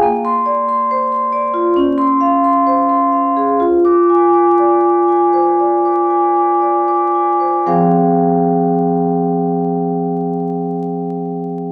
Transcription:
\new Staff \with { instrumentName = "Vibraphone" } { \time 4/4 \key f \dorian \tempo 4 = 59 << { r16 c'''8 r4. c'''8 r4 r16 | r16 d'''8 r2. r16 | <f c' aes' c'' f'' g''>1 | } \\ { bes8 d''16 c'''16 c''16 c'''16 d''16 f'16 des'8 f''16 c'''16 c''16 c'''16 f''16 aes'16 | f'8 aes''16 d'''16 d''16 d'''16 aes''16 c''16 d''16 d'''16 aes''16 d'''16 d''16 d'''16 aes''16 c''16 | r1 | } >> }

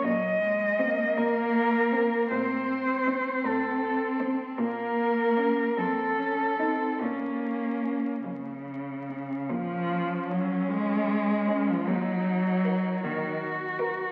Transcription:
<<
  \new Staff \with { instrumentName = "Cello" } { \time 6/8 \key bes \minor \tempo 4. = 51 ees''4. bes'4. | c''4. a'4 r8 | bes'4. a'4. | des'4. r4. |
des'2. | ees'4. ges'4. | }
  \new Staff \with { instrumentName = "Cello" } { \time 6/8 \key bes \minor r4 c'8 r4 c'8 | r4 c'8 r4 c'8 | r4 des'8 r4 ees'8 | r4 des'8 r4 des'8 |
r4 des'8 r4 des'8 | r4 bes'8 r4 bes'8 | }
  \new Staff \with { instrumentName = "Cello" } { \clef bass \time 6/8 \key bes \minor ges8 aes8 bes2 | c'4. c'4. | bes4. c'8 des'8 c'8 | bes4. des4. |
f4 ges8 aes4~ aes16 f16 | ges4. ees8 r4 | }
  \new Staff \with { instrumentName = "Cello" } { \clef bass \time 6/8 \key bes \minor bes,4. bes,4. | a,4. a,4. | bes,4. f,4. | bes,4. f,4. |
bes,4. f,4. | ees,4. bes,4. | }
>>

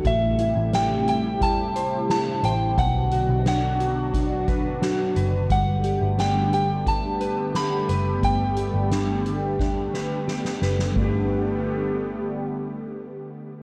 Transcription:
<<
  \new Staff \with { instrumentName = "Synth bell" } { \time 4/4 \key g \major \tempo 4 = 88 e''4 g''8 g''8 a''4 a''8 g''8 | fis''4 fis''4. r4. | fis''4 g''8 g''8 a''4 b''4 | g''2. r4 |
r1 | }
  \new Staff \with { instrumentName = "Clean electric guitar" } { \time 4/4 \key g \major a,8 e'8 g8 e'8 g8 c''8 e'8 c''8 | b,8 fis'8 d'8 fis'8 d'8 b'8 fis'8 b'8 | g8 g'8 d'8 g'8 d'8 b'8 g'8 b'8 | g8 g'8 d'8 g'8 d'8 b'8 g'8 b'8 |
<g a d' g' b'>1 | }
  \new Staff \with { instrumentName = "Analog synth pad" } { \time 4/4 \key g \major <c g a e' g'>1 | <b, d fis d' fis'>1 | <g a b g'>1~ | <g a b g'>1 |
<d g a b g'>1 | }
  \new Staff \with { instrumentName = "Picked electric bass" } { \clef bass \time 4/4 \key g \major a,,8. a,,2~ a,,8. a,,8 | b,,8. b,,2~ b,,8. fis,,8 | g,,8. g,,2~ g,,8. fis,,8 | g,,8. g,,2~ g,,8. fis,,8 |
g,,1 | }
  \new DrumStaff \with { instrumentName = "Drums" } \drummode { \time 4/4 <hh bd>8 hh8 <hh sn>8 hh8 <hh bd>8 hh8 <hh sn>8 hh8 | <hh bd>8 hh8 <hh sn>8 hh8 <hh bd>8 <hh bd>8 <hh sn>8 hh8 | <hh bd>8 hh8 <hh sn>8 hh8 <hh bd>8 hh8 <hh sn>8 hh8 | <hh bd>8 hh8 <hh sn>8 hh8 <bd sn>8 sn8 sn16 sn16 sn16 sn16 |
<bd cymr>4 r4 r4 r4 | }
>>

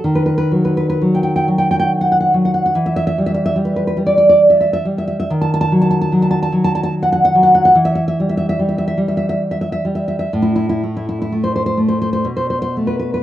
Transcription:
\new Staff \with { instrumentName = "Nylon-string guitar" } { \time 3/4 \key e \minor \tempo 4 = 70 << { r32 b'32 b'32 b'32 r32 b'32 b'32 b'32 r32 g''32 g''32 g''32 r32 g''32 g''32 g''32 r32 fis''32 fis''32 fis''32 r32 fis''32 fis''32 fis''32 | r32 e''32 e''32 e''32 r32 e''32 e''32 e''32 r32 b'32 b'32 b'32 r32 d''32 d''32 d''32 r32 e''32 e''32 e''32 r32 e''32 e''32 e''32 | r32 a''32 a''32 a''32 r32 a''32 a''32 a''32 r32 a''32 a''32 a''32 r32 a''32 a''32 a''32 r32 fis''32 fis''32 fis''32 r32 fis''32 fis''32 fis''32 | r32 e''32 e''32 e''32 r32 e''32 e''32 e''32 r32 e''32 e''32 e''32 r32 e''32 e''32 e''32 r32 e''32 e''32 e''32 r32 e''32 e''32 e''32 |
r32 e'32 e'32 e'32 r32 e'32 e'32 e'32 r32 c''32 c''32 c''32 r32 c''32 c''32 c''32 r32 c''32 c''32 c''32 r32 b'32 b'32 b'32 | } \\ { dis8 fis8 fis8 fis4 fis8 | e8 g8 g8 g4 g8 | dis8 fis8 fis8 fis4 fis8 | e8 g8 g8 g4 g8 |
a,8 a8 a8 a8 b,8 a8 | } >> }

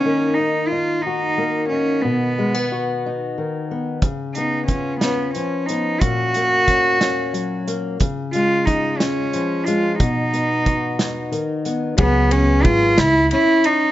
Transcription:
<<
  \new Staff \with { instrumentName = "Cello" } { \time 6/8 \key des \mixolydian \tempo 4. = 60 des'8 ees'8 f'8 ees'4 des'8 | ces'4. r4. | r8 ees'8 des'8 ces'8 des'8 ees'8 | ges'2~ ges'8 r8 |
r8 f'8 ees'8 des'4 f'8 | ees'2 r4 | ces'8 des'8 f'8 fes'8 fes'8 ees'8 | }
  \new Staff \with { instrumentName = "Steel-string acoustic guitar" } { \time 6/8 \key des \mixolydian << { <bes ees'>8 ees'8 ees'8 ges'4 ees'8 | r8 aes16 ces'16 ges'8 ees'4 ces'8 | r8 ces'8 f'8 des'4 ces'8 | r8 bes8 des'8 des'4 bes8 |
r8 aes8 f'8 des'4 aes8 | r8 ces'8 ges'8 ees'4 ces'8 | <ges ces' aes'>8 ces'4 r8 des'4 | } \\ { ees2 bes4 | ces2 ees4 | des2 f4 | bes,2 ges4 |
des2 f4 | ces2 ees4 | des4 r8 des4 r8 | } >> }
  \new Staff \with { instrumentName = "Upright bass" } { \clef bass \time 6/8 \key des \mixolydian r2. | r2. | r2. | r2. |
r2. | r2. | des,4 aes,,8 des,8 r4 | }
  \new DrumStaff \with { instrumentName = "Drums" } \drummode { \time 6/8 r4. r4. | r4. r4. | <hh bd>8 hh8 <hh bd>8 <hh sn>8 hh8 hh8 | <hh bd>8 hh8 <hh bd>8 <hh sn>8 hh8 hh8 |
<hh bd>8 hh8 <hh bd>8 <hh sn>8 hh8 hh8 | <hh bd>8 hh8 <hh bd>8 <hh sn>8 hh8 hh8 | <bd cymr>8 cymr8 <bd cymr>8 <cymr sn>8 cymr8 cymr8 | }
>>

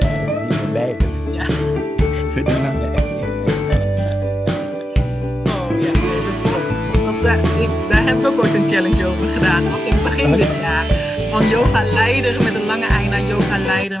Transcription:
<<
  \new Staff \with { instrumentName = "Electric slide guitar" } { \time 4/4 \key a \dorian \tempo 4 = 121 e''8 e''4. r4. g'8 | a'4 e''4 d''8 b'8 a'8 d''8~ | d''2. r8 e'8 | fis'4 b'4 a'4 fis'4 |
e'4 e'2~ e'8 g'8 | a'4 e''4 d''4 b'4 | g'4 g'2~ g'8 b'8 | }
  \new Staff \with { instrumentName = "Steel-string acoustic guitar" } { \time 4/4 \key a \dorian <a, d a d' e' a'>8 <a d' e' a'>8 <a, d a d' e' a'>8 <a d' e' a'>8 <a d' e' a'>8 <a d' e' a'>8 <a, d a d' e' a'>8 <a d' e' a'>8 | <d a d' g' a'>8 <d' g' a'>8 <d a d' g' a'>8 <d' g' a'>8 <a d' g' a'>8 <d' g' a'>8 <d a d' g' a'>8 <d' g' b'>8 | <g d' g' b'>8 <d' g' b'>8 <g d' g' b'>8 <d' g' b'>8 <g d' g' b'>8 <d' g' b'>8 <g d' g' b'>8 <d' g' b'>8 | <a, d a d' e' a'>8 <a d' e' a'>8 <a, d a d' e' a'>8 <a d' e' a'>8 <a d' e' a'>8 <a d' e' a'>8 <a, d a d' e' a'>8 <a d' e' a'>8 |
<a, d a d' e' a'>8 <a d' e' a'>8 <a, d a d' e' a'>8 <a d' e' a'>8 <a d' e' a'>8 <a d' e' a'>8 <a, d a d' e' a'>8 <a d' e' a'>8 | <d g d' g' a'>8 <d' g' a'>8 <d g d' g' a'>8 <d' g' a'>8 <g d' g' a'>8 <d' g' a'>8 <d g d' g' a'>8 <d' g' b'>8 | <g d' g' b'>8 <d' g' b'>8 <g d' g' b'>8 <d' g' b'>8 <g d' g' b'>8 <d' g' b'>8 <g d' g' b'>8 <d' g' b'>8 | }
  \new Staff \with { instrumentName = "Overdriven electric guitar" } { \time 4/4 \key a \dorian r1 | r1 | r1 | a,8 a8 e'8 a'8 e'8 d8 a8 e'8 |
a,8 a8 e'8 a'8 e'8 d8 a8 e'8 | d8 g8 d'8 a'8 d'8 d8 g8 g,8 | g,8 b8 d'8 g'8 d'8 g8 b8 d'8 | }
  \new Staff \with { instrumentName = "Picked electric bass" } { \clef bass \time 4/4 \key a \dorian a,,8 r4. d,2 | d,4. d,8 d8 gis,,4 g,,8~ | g,,4. r8 b,,2 | a,,4. a,,8 a,8 e,4. |
a,,8 r4. d,2 | d,4. d,8 d8 a,,4 g,,8~ | g,,4. r8 b,,2 | }
  \new DrumStaff \with { instrumentName = "Drums" } \drummode { \time 4/4 <hho bd>4 <hho sn>4 <hho bd>4 <hho sn>4 | <hho bd>4 <hho sn>4 <hho bd>4 <hho sn>8 bd8 | hho4 <hho sn>4 <hho bd>4 <hho sn>8 tommh16 sn16 | <cymc bd>4 <hho sn>4 <hho bd>4 <hho sn>4 |
<hho bd>4 <hho sn>4 <hho bd>4 <hho sn>4 | <hho bd>4 <hho sn>4 <hho bd>4 <hho sn>8 bd8 | hho4 <hho sn>4 <hho bd>4 <hho sn>4 | }
>>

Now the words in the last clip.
ei, maar niet meer lijden met, ja. met een lange ei. Oh ja, nee, dat klopt. Want dat, ik, daar heb ik ook ooit een challenge over gedaan. Dat was in het begin dit jaar. Van yoga-leider met een lange ei naar yoga-leider